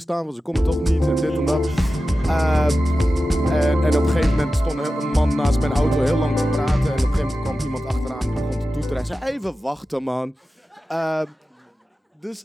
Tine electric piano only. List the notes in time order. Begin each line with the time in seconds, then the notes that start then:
0.54 C4 E4 F4 A4
1.00 C4 E4 F4 C5
1.46 C4 E4 F4 A4
2.99 C4 E4 F4 A4
3.45 C4 E4 F4 C5
3.91 C4 E4 F4 A4
5.44 B3 C4 D4 G4
5.90 C4 D4 G4 D5
6.35 C4 D4 G4 B4
7.89 B3 C4 D4 G4
8.35 C4 D4 G4 D5
8.81 C4 D4 G4 B4
9.42 C4 D4 G4 A4
9.89 C4 D4 G4 B4
10.04 C4 D4 G4 B4